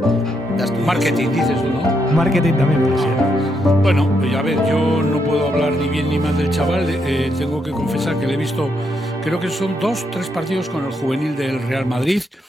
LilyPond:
<<
  \new Staff \with { instrumentName = "Viola section" } { \time 4/4 \key bes \major \tempo 4 = 59 << { g'1 | a'2.~ a'8. r16 | g'1 | } \\ { bes2 g2 | bes2 c'4.~ c'16 r16 | d'1 | } >> }
  \new Staff \with { instrumentName = "Felt piano" } { \time 4/4 \key bes \major d''4. g''8 f''4. f''8 | d''4 e''4 d''4 f''8 r8 | <bes, g bes d' bes' d'' bes''>1 | }
  \new Staff \with { instrumentName = "Felt piano" } { \clef bass \time 4/4 \key bes \major bes,,8 g8 <d' bes'>8 f,8 c,8 g8 <c' g'>8 g,8 | g,8 g8 <bes a'>8 d8 f,8 a8 <c' c''>8 c8 | r1 | }
  \new Staff \with { instrumentName = "Harp" } { \time 4/4 \key bes \major <bes, g d'>8 g8 d'8 bes'8 c8 c'8 g'8 c'8 | g,8 g8 bes8 a'8 f,8 a8 c'8 c''8 | <bes, g bes d' bes' d''>1 | }
  \new Staff \with { instrumentName = "Cello section" } { \clef bass \time 4/4 \key bes \major bes,2 c2 | g,2 f,4.~ f,16 r16 | bes,1 | }
>>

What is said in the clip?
Das tú, Marketing, dices tú, ¿no? Marketing también puede Ah. ser. Bueno, pues a ver, yo no puedo hablar ni bien ni mal del chaval. eh, tengo que confesar que le he visto, creo que son dos, tres partidos con el juvenil del Real Madrid